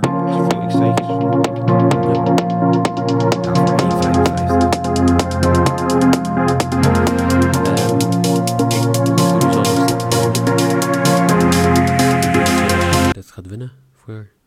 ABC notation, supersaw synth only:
X:1
M:4/4
L:1/16
Q:1/4=128
K:Bbm
V:1 name="Supersaw synth"
[DFB]3 [DFB] z2 [DFB] z2 [DFB]3 z4 | [DFB]3 [DFB] z2 [DFB] z2 [DFB]3 [Dd]4 | [CFA]3 [CFA] z2 [CFA] z2 [CFA]3 [Cc]4 | A3 [CFA] z2 [CFA] z2 [CFA]3 [CFc]4 |
[DFB]3 [DFB] z2 [DFB] z2 [DFB]3 [DFd]4 | [DFB]3 [DFB] z2 [DFB] z2 [DFB]3 [DFd]4 | [CFA]3 [CFA] z2 [CFA] z2 [CFA]3 [CFc]4 |]